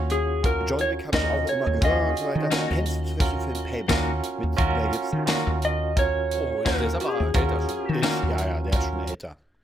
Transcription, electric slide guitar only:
0.12 0.46 G#4 medium
0.46 0.80 A#4 loud
0.81 0.90 C#5 medium
1.15 1.49 D#5 medium
1.49 1.84 C#5 medium
1.85 4.21 D#5 medium
5.65 5.99 D#5 loud
5.99 6.69 C#5 loud
6.66 7.02 A#4 loud
7.01 7.91 G#4 medium
7.91 8.35 F#4 medium

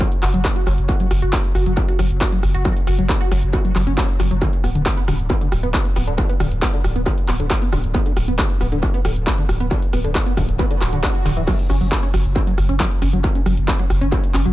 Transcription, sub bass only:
0.23 0.33 F#1 loud
0.34 0.44 F#1 medium
0.67 0.77 F#1 medium
0.78 0.89 F#1 medium
1.11 1.22 F#1 loud
1.22 1.33 F#1 medium
1.55 1.66 F#1 loud
1.66 1.77 F#1 medium
1.99 2.10 F#1 loud
2.10 2.21 F#1 medium
2.43 2.54 F#1 loud
2.54 2.65 F#1 medium
2.87 2.98 F#1 loud
2.99 3.09 F#1 medium
3.31 3.42 F#1 loud
3.43 3.53 F#1 medium
3.76 3.86 F#1 loud
3.87 3.97 F#1 medium
4.20 4.30 F#1 loud
4.31 4.41 F#1 medium
4.64 4.74 D1 medium
4.75 4.86 D1 medium
5.08 5.19 D1 loud
5.19 5.30 D1 medium
5.52 5.63 D1 loud
5.63 5.74 D1 medium
5.96 6.07 D1 loud
6.07 6.18 D1 medium
6.40 6.51 D1 loud
6.51 6.62 D1 medium
6.84 6.95 D1 loud
6.95 7.06 D1 medium
7.28 7.39 D1 loud
7.40 7.50 D1 medium
7.72 7.83 D1 loud
7.84 7.94 D1 medium
8.16 8.27 D1 loud
8.28 8.38 D1 medium
8.61 8.71 D1 loud
8.72 8.83 D1 medium
9.05 9.16 D1 loud
9.16 9.27 D1 medium
9.49 9.60 D1 loud
9.60 9.71 D1 medium
9.93 10.04 D1 loud
10.04 10.15 D1 medium
10.37 10.48 D1 loud
10.48 10.59 D1 medium
10.81 10.92 D1 loud
10.93 11.03 D1 medium
11.26 11.36 D1 loud
11.37 11.47 D1 medium
11.70 11.80 F#1 loud
11.81 11.91 F#1 medium
12.14 12.25 F#1 loud
12.25 12.36 F#1 medium
12.58 12.69 F#1 loud
12.69 12.80 F#1 medium
13.02 13.13 F#1 loud
13.13 13.24 F#1 medium
13.46 13.57 F#1 loud
13.57 13.68 F#1 medium
13.90 14.01 F#1 loud
14.01 14.12 F#1 medium
14.34 14.45 F#1 loud
14.46 14.52 F#1 medium

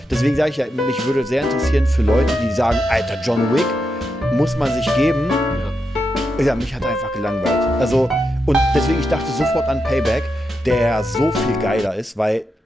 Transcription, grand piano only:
0.15 0.80 C#5 medium
0.78 1.59 B4 medium
1.42 1.60 B3 medium
1.42 1.61 D#4 medium
1.42 1.61 E4 medium
1.42 1.61 G4 medium
1.63 2.29 C#5 medium
2.07 2.25 B3 medium
2.07 2.26 D#4 soft
2.07 2.26 E4 medium
2.07 2.26 G4 medium
2.28 2.68 D#5 medium
2.72 3.38 E5 medium
3.36 4.17 A#3 medium
3.36 4.17 D4 medium
3.36 4.18 E4 medium
3.36 4.18 A4 medium
3.58 4.24 C5 medium
4.22 4.62 D5 medium
4.66 4.85 E5 medium
4.87 5.32 D5 medium
5.29 5.49 C#4 medium
5.29 5.49 D4 medium
5.29 5.49 E4 medium
5.29 5.49 A4 medium
5.29 5.96 C#5 medium
5.95 6.13 A4 loud
6.15 6.55 C#4 soft
6.15 6.55 D4 soft
6.15 6.55 E4 soft
6.15 6.55 A4 soft
6.82 7.26 C5 medium
7.26 7.47 D5 medium
7.45 7.85 A#3 medium
7.45 7.85 D4 medium
7.45 7.84 F4 soft
7.45 7.85 A4 medium
7.45 8.12 E5 medium
8.10 8.20 F#5 medium
8.55 9.43 G5 loud
8.75 9.40 A#3 medium
8.75 9.40 D4 soft
8.75 9.40 E4 soft
8.75 9.40 G4 medium
9.41 9.81 E5 loud
9.85 10.04 D5 medium
10.05 10.66 C#5 medium
10.70 11.15 B4 medium
11.14 11.86 A4 medium
11.35 11.74 A3 medium
11.35 11.74 C#4 soft
11.35 11.74 E4 medium
11.35 11.74 F#4 medium

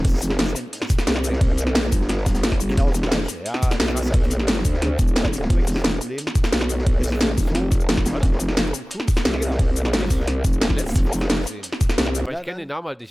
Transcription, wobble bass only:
0.05 0.55 F1 loud
1.07 1.66 C2 loud
1.66 1.91 B1 loud
1.92 2.76 G1 medium
2.77 3.27 E1 loud
3.80 4.64 B1 loud
4.65 4.98 D2 loud
4.99 5.49 E1 loud
5.50 6.00 E1 loud
6.52 7.11 B1 loud
7.11 7.36 A#1 loud
7.38 7.53 E1 medium
7.55 8.04 F1 medium
8.06 8.22 E1 medium
8.23 8.73 F1 loud
9.25 10.09 C2 medium
10.10 10.43 C2 loud
10.45 10.94 F1 loud
10.96 11.45 F1 loud
11.98 12.26 C2 loud

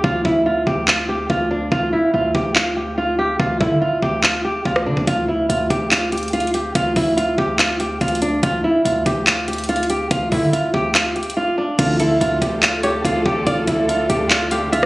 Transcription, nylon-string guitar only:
0.04 0.22 F4 loud
0.25 0.43 E4 medium
0.46 0.64 F4 medium
0.67 0.85 G4 medium
0.88 1.06 F4 medium
1.09 1.27 G4 medium
1.30 1.48 F4 medium
1.51 1.69 D4 medium
1.72 1.90 F4 loud
1.93 2.11 E4 medium
2.14 2.32 F4 medium
2.35 2.53 G4 medium
2.56 2.74 F4 medium
2.77 2.95 G4 medium
2.98 3.16 F4 medium
3.19 3.37 G4 medium
3.40 3.58 F4 loud
3.61 3.79 E4 medium
3.82 4.00 F4 medium
4.02 4.21 G4 medium
4.23 4.41 F4 medium
4.44 4.62 G4 medium
4.65 4.83 F4 medium
4.86 5.04 D4 medium
5.07 5.25 F4 loud
5.28 5.46 E4 medium
5.49 5.67 F4 medium
5.70 5.88 G4 medium
5.91 6.09 F4 medium
6.12 6.30 G4 medium
6.33 6.51 F4 medium
6.54 6.72 G4 medium
6.75 6.93 F4 loud
6.96 7.14 E4 medium
7.17 7.35 F4 medium
7.38 7.56 G4 medium
7.59 7.77 F4 medium
7.80 7.98 G4 medium
8.01 8.19 F4 medium
8.22 8.40 D4 medium
8.43 8.61 F4 loud
8.64 8.82 E4 medium
8.85 9.03 F4 medium
9.06 9.24 G4 medium
9.27 9.45 F4 medium
9.48 9.66 G4 medium
9.69 9.87 F4 medium
9.90 10.08 G4 medium
10.11 10.29 F4 loud
10.32 10.50 E4 medium
10.53 10.71 F4 medium
10.74 10.92 G4 medium
10.95 11.13 F4 medium
11.16 11.34 G4 medium
11.37 11.55 F4 medium
11.58 11.76 D4 medium
11.79 11.97 F4 loud
12.00 12.18 E4 medium
12.21 12.39 F4 medium
12.42 12.60 G4 medium
12.63 12.81 F4 medium
12.84 13.02 G4 medium
13.05 13.23 F4 loud
13.26 13.44 G4 medium
13.47 13.65 F4 loud
13.67 13.85 E4 medium
13.88 14.07 F4 medium
14.09 14.27 G4 medium
14.30 14.48 F4 medium
14.52 14.70 G4 medium
14.72 14.85 F4 loud

